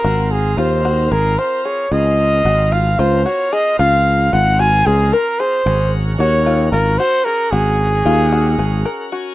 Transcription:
<<
  \new Staff \with { instrumentName = "Trumpet" } { \time 7/8 \key aes \mixolydian \tempo 4 = 112 bes'8 aes'8 c''4 bes'8 c''8 des''8 | ees''4. f''8 c''8 des''8 ees''8 | f''4 ges''8 aes''8 aes'8 bes'8 c''8~ | c''8 r8 des''4 bes'8 c''8 bes'8 |
aes'2. r8 | }
  \new Staff \with { instrumentName = "Five-string banjo" } { \time 7/8 \key aes \mixolydian ges'4 f'8 ges'8 aes'8 bes'8 aes'8 | aes'4 ges'8 f'8 f'8 ges'8 aes'8 | f'4 f'8 ges'8 aes'8 bes'8 aes'8 | aes'4 ges'8 f'8 f'8 ges'8 aes'8 |
ges'4 f'8 ges'8 aes'8 bes'8 ges'8 | }
  \new Staff \with { instrumentName = "Tonewheel organ" } { \time 7/8 \key aes \mixolydian << { r2. r8 | r2. r8 | r2. r8 | r2. r8 |
r2 r8 ges''8 aes''8 | } \\ { <c' f' bes'>2.~ <c' f' bes'>8 | <c' f' bes'>2.~ <c' f' bes'>8~ | <c' f' bes'>2.~ <c' f' bes'>8 | <des' ges' bes'>2.~ <des' ges' bes'>8~ |
<des' ges' bes'>2.~ <des' ges' bes'>8 | } >> }
  \new Staff \with { instrumentName = "Fretless electric bass" } { \clef bass \time 7/8 \key aes \mixolydian aes,,4 ees,4 aes,,8 r4 | des,4 aes,,4 des,8 r4 | des,4 aes,,4 des,8 r4 | aes,,4 ees,4 aes,,8 r4 |
aes,,4 ees,4 aes,,8 r4 | }
>>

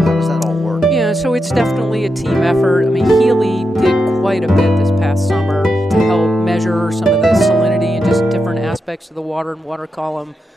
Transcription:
\new Staff \with { instrumentName = "Nylon-string guitar" } { \time 2/4 \key e \minor \tempo 4 = 83 << { b'4 d''4 | c''4 g'4 | a'4 c''4 | b'4 g'8 b'8 |
c''4. d''16 e''16 | dis''4 bes'4 | } \\ { <e g e'>2 | <c g e'>4 <c g e'>4 | <a, c' fis'>4 <a, c' fis'>4 | <g, b e'>2 |
<a, a e'>2 | <bes, g e'>4 <bes, g e'>4 | } >> }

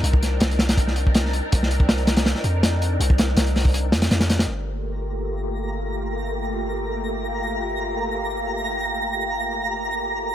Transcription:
<<
  \new Staff \with { instrumentName = "Synth texture" } { \time 4/4 \key g \minor \tempo 4 = 162 r1 | r1 | r1 | bes''1~ |
bes''1~ | bes''1~ | bes''1 | }
  \new Staff \with { instrumentName = "String machine" } { \time 4/4 \key g \minor <c' d' ees' bes'>1~ | <c' d' ees' bes'>1~ | <c' d' ees' bes'>1 | <a bes f' g'>1~ |
<a bes f' g'>1~ | <a bes f' g'>1~ | <a bes f' g'>1 | }
  \new Staff \with { instrumentName = "808-style bass" } { \clef bass \time 4/4 \key g \minor c,4 c,2~ c,8 r8 | c,2 r8 f,4. | c,4 c,4. f,8 f,4 | g,,1~ |
g,,1~ | g,,1~ | g,,1 | }
  \new DrumStaff \with { instrumentName = "Drums" } \drummode { \time 4/4 hh16 bd16 <hh sn>8 <hh sn>16 hh16 <hh sn>16 <hh sn>16 <hh bd>16 sn16 hh16 bd16 <hh sn>16 sn16 hh8 | <hh bd>16 sn16 hh16 bd16 <hh sn>16 hh16 <hh sn>16 <hh sn>16 <hh sn>16 sn16 hh8 <hh sn>8 hh8 | hh16 bd16 <hh sn>8 <hh sn>16 hh16 <hho sn>16 bd16 hh8 <hh sn>16 <hh sn>16 <hh sn>16 <hh sn>16 <hh sn>16 <hh sn>16 | r4 r4 r4 r4 |
r4 r4 r4 r4 | r4 r4 r4 r4 | r4 r4 r4 r4 | }
>>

